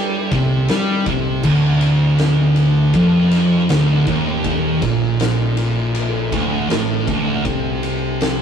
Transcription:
Already playing: picked electric bass G2, distorted electric guitar G3
0.31 picked electric bass C2, distorted electric guitar C3, kick, ride
0.68 picked electric bass G2, distorted electric guitar G3, snare, ride
1.06 picked electric bass C2, distorted electric guitar C3, kick, ride
1.43 picked electric bass D1, distorted electric guitar D2, kick, crash
1.81 ride
2.18 snare, ride
2.56 ride
2.94 picked electric bass F1, distorted electric guitar F2, kick, ride
3.31 snare, ride
3.69 picked electric bass D1, distorted electric guitar D2, snare, ride
4.07 picked electric bass D#1, distorted electric guitar D#2, kick, ride
4.44 kick, ride
4.82 picked electric bass A#1, distorted electric guitar A#2, kick, ride
5.20 snare, ride
5.57 ride
5.95 ride
6.32 picked electric bass D1, distorted electric guitar D2, kick, ride
6.70 picked electric bass A1, distorted electric guitar A2, snare, ride
7.07 picked electric bass D1, distorted electric guitar D2, kick, ride
7.45 picked electric bass C2, distorted electric guitar C3, kick, ride
7.83 ride
8.21 snare, ride

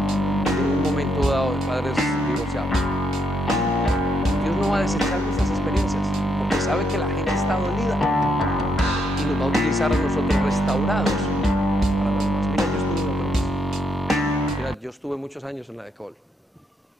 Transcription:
Already playing: fingered electric bass G1, clean electric guitar G2, synth drone F#3 C#4
0.08 closed hi-hat
0.46 fingered electric bass F#1, clean electric guitar F#2, snare, closed hi-hat
0.84 closed hi-hat
1.23 kick, closed hi-hat
1.61 closed hi-hat
1.97 fingered electric bass D2, clean electric guitar D3, snare, closed hi-hat
2.34 fingered electric bass F#1, clean electric guitar F#2, closed hi-hat
2.72 fingered electric bass F#1, clean electric guitar F#2, kick, closed hi-hat
3.13 closed hi-hat
3.48 fingered electric bass A#1, clean electric guitar A#2, snare, closed hi-hat
3.85 fingered electric bass F#1, clean electric guitar F#2, kick, closed hi-hat
4.24 fingered electric bass G1, clean electric guitar G2, kick, closed hi-hat
4.63 closed hi-hat
5.00 fingered electric bass F#1, clean electric guitar F#2, snare, closed hi-hat
5.38 fingered electric bass G1, clean electric guitar G2, kick, closed hi-hat
5.77 kick, closed hi-hat
6.14 closed hi-hat
6.50 fingered electric bass F#1, clean electric guitar F#2, snare, closed hi-hat
6.89 closed hi-hat
7.27 fingered electric bass G1, clean electric guitar G2, snare
7.65 high tom
8.01 fingered electric bass D2, clean electric guitar D3, mid tom
8.22 mid tom
8.40 fingered electric bass F#1, clean electric guitar F#2, floor tom
8.60 floor tom
8.78 fingered electric bass F#1, clean electric guitar F#2, kick, crash
9.17 closed hi-hat
9.54 fingered electric bass A#1, clean electric guitar A#2, snare, closed hi-hat
9.91 fingered electric bass F#1, clean electric guitar F#2, kick, closed hi-hat
10.30 fingered electric bass G1, clean electric guitar G2, kick, closed hi-hat
10.49 snare
10.68 closed hi-hat
11.06 fingered electric bass F#1, clean electric guitar F#2, snare, closed hi-hat
11.43 fingered electric bass G1, clean electric guitar G2, kick, closed hi-hat
11.82 kick, closed hi-hat
12.20 closed hi-hat
12.58 fingered electric bass F#1, clean electric guitar F#2, snare, closed hi-hat
12.97 closed hi-hat
13.34 kick, closed hi-hat
13.72 closed hi-hat
14.10 fingered electric bass D2, clean electric guitar D3, snare, closed hi-hat
14.48 fingered electric bass F#1, clean electric guitar F#2, closed hi-hat

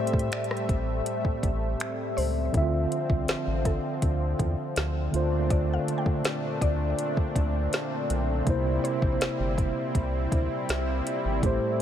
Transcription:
Already playing: tine electric piano A2 A3 G4 C5, analog synth pad G3 A3 C4 E5
0.07 closed hi-hat
0.13 analog synth bass A2, kick
0.19 closed hi-hat
0.32 synth pluck D5, finger snap, closed hi-hat
0.44 closed hi-hat
0.51 cross-stick
0.57 closed hi-hat
0.69 analog synth bass A1, kick, closed hi-hat
1.06 closed hi-hat
1.25 analog synth bass A1, kick
1.43 analog synth bass A1, kick, closed hi-hat
1.80 finger snap, closed hi-hat
2.17 analog synth bass C#2, synth pluck C5, open hi-hat
2.52 analog synth bass D2, tine electric piano D3 C4 E4, analog synth pad D3 F3 C4, kick, closed hi-hat
2.58 tine electric piano E5
2.62 tine electric piano F4
2.92 closed hi-hat
3.10 analog synth bass C2, kick
3.28 analog synth bass A1, snare, closed hi-hat
3.47 analog synth bass A1
3.65 synth pluck A4, kick, closed hi-hat
4.02 analog synth bass D2, kick, closed hi-hat
4.39 analog synth bass E2, kick, closed hi-hat
4.76 analog synth bass D2, snare, closed hi-hat
5.11 analog synth bass D2, analog synth pad A#2 A3 C4 D4, tine electric piano D3 A3 F4, closed hi-hat
5.16 tine electric piano C5
5.50 synth pluck D5, kick, closed hi-hat
5.74 synth pluck F5
5.88 analog synth bass D3, closed hi-hat
5.98 synth pluck G5
6.06 analog synth bass D3, kick
6.25 snare, closed hi-hat
6.61 analog synth bass D2, synth pluck D5, kick, closed hi-hat
6.99 closed hi-hat
7.17 analog synth bass D2, kick
7.36 analog synth bass D2, kick, closed hi-hat
7.73 snare, closed hi-hat
8.10 analog synth bass B1, closed hi-hat
8.45 analog synth bass C2, tine electric piano C3 A#3 E4, analog synth pad G3 E4, kick, closed hi-hat
8.50 tine electric piano C5
8.84 synth pluck C5, closed hi-hat
9.02 analog synth bass A#1, kick
9.21 analog synth bass G1, snare, closed hi-hat
9.39 analog synth bass G1
9.58 kick, closed hi-hat
9.95 analog synth bass C2, kick, closed hi-hat
10.32 analog synth bass D2, kick, closed hi-hat
10.69 analog synth bass C2, snare, closed hi-hat
11.07 closed hi-hat
11.25 analog synth bass G#1
11.41 analog synth bass A1, tine electric piano A2 A3 G4, analog synth pad A3, kick, closed hi-hat
11.46 tine electric piano C5

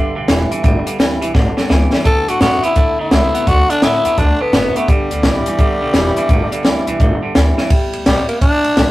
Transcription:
Already playing: upright bass G1, clean electric guitar G2 D3, steel-string acoustic guitar D3
0.15 upright bass B1, clean electric guitar G2 D3
0.28 upright bass E1, clean electric guitar G2 E3, steel-string acoustic guitar G3 B3 E4, snare, closed hi-hat
0.51 clean electric guitar G2 E3, steel-string acoustic guitar B3 E4, muted upright bass stroke, closed hi-hat
0.63 upright bass G1, clean electric guitar G2 D3, steel-string acoustic guitar G3, kick, closed hi-hat
0.86 clean electric guitar G2 D3, muted upright bass stroke, closed hi-hat
0.98 upright bass D2, clean electric guitar G2 E3, steel-string acoustic guitar G3 B3 E4, snare, closed hi-hat
1.21 upright bass B1, clean electric guitar G2 E3, steel-string acoustic guitar B3 E4, closed hi-hat
1.34 upright bass G1, clean electric guitar G2 D3, steel-string acoustic guitar B2, kick, snare
1.57 clean electric guitar G2 D3, muted upright bass stroke, snare
1.69 upright bass C#2, clean electric guitar G2 E3, steel-string acoustic guitar E3, snare
1.93 clean electric guitar G2 E3, snare
2.04 upright bass D2, clean electric guitar D3 A3, steel-string acoustic guitar D3, tenor saxophone A4, kick, closed hi-hat
2.28 upright bass A2, clean electric guitar D3 A3, tenor saxophone F#4, closed hi-hat
2.40 upright bass F#2, steel-string acoustic guitar D3 A3 B3 F#4, clean electric guitar D3 B3, tenor saxophone F#4, snare, closed hi-hat
2.63 clean electric guitar D3 B3, steel-string acoustic guitar B3 F#4, tenor saxophone E4, muted upright bass stroke, closed hi-hat
2.76 upright bass D2, steel-string acoustic guitar A2, clean electric guitar D3 A3, kick, closed hi-hat
2.99 upright bass F#2, clean electric guitar D3 A3, tenor saxophone E4
3.11 upright bass C2, steel-string acoustic guitar D3 A3 B3 F#4, clean electric guitar D3 B3, snare, closed hi-hat
3.34 clean electric guitar D3 B3, steel-string acoustic guitar B3 F#4, muted upright bass stroke, closed hi-hat
3.47 upright bass D2, clean electric guitar D3 A3, steel-string acoustic guitar D3, tenor saxophone F#4, kick, closed hi-hat
3.69 clean electric guitar D3 A3, tenor saxophone D4, closed hi-hat
3.82 upright bass A2, steel-string acoustic guitar D3 A3 B3 F#4, clean electric guitar D3 B3, tenor saxophone E4, snare, closed hi-hat
4.05 upright bass F#2, clean electric guitar D3 B3, steel-string acoustic guitar B3 F#4, closed hi-hat
4.18 upright bass D2, steel-string acoustic guitar A2, clean electric guitar D3 A3, tenor saxophone D4, kick, closed hi-hat
4.40 clean electric guitar D3 A3, tenor saxophone B3
4.52 upright bass F#1, steel-string acoustic guitar D3 A3 B3 F#4, clean electric guitar D3 B3, snare, closed hi-hat
4.75 clean electric guitar D3 B3, tenor saxophone A3, steel-string acoustic guitar B3 F#4, muted upright bass stroke, closed hi-hat
4.88 upright bass G1, clean electric guitar G2 D3, steel-string acoustic guitar G3, tenor saxophone G3, kick, closed hi-hat
5.11 upright bass D2, clean electric guitar G2 D3, closed hi-hat
5.23 upright bass B1, clean electric guitar G2 E3, steel-string acoustic guitar G3 B3 E4, snare, closed hi-hat
5.46 clean electric guitar G2 E3, steel-string acoustic guitar B3 E4, closed hi-hat
5.59 upright bass G1, clean electric guitar G2 D3, steel-string acoustic guitar D3, kick, closed hi-hat
5.81 upright bass B1, clean electric guitar G2 D3
5.93 upright bass E1, clean electric guitar G2 E3, steel-string acoustic guitar G3 B3 E4, snare, closed hi-hat
6.16 clean electric guitar G2 E3, steel-string acoustic guitar B3 E4, muted upright bass stroke, closed hi-hat
6.29 upright bass G1, clean electric guitar G2 D3, steel-string acoustic guitar G3, kick, closed hi-hat
6.52 clean electric guitar G2 D3, muted upright bass stroke, closed hi-hat
6.63 upright bass D2, clean electric guitar G2 E3, steel-string acoustic guitar G3 B3 E4, snare, closed hi-hat
6.86 upright bass B1, clean electric guitar G2 E3, steel-string acoustic guitar B3 E4, closed hi-hat
7.00 upright bass G1, clean electric guitar G2 D3, steel-string acoustic guitar D3, kick, closed hi-hat
7.22 clean electric guitar G2 D3, muted upright bass stroke
7.35 upright bass D2, clean electric guitar G2 E3, steel-string acoustic guitar G3 B3 E4, snare, closed hi-hat
7.57 clean electric guitar G2 E3, steel-string acoustic guitar B3 E4, snare
7.70 upright bass G1, steel-string acoustic guitar G3, kick, ride
7.93 upright bass D2, ride
8.06 upright bass B1, steel-string acoustic guitar G3 B3 E4, tenor saxophone G3, snare, ride
8.28 tenor saxophone A#3, steel-string acoustic guitar B3 E4, muted upright bass stroke, ride
8.41 upright bass G1, steel-string acoustic guitar A2, tenor saxophone D4, kick, ride
8.64 upright bass B1, ride
8.77 upright bass B1, steel-string acoustic guitar D3, snare, ride

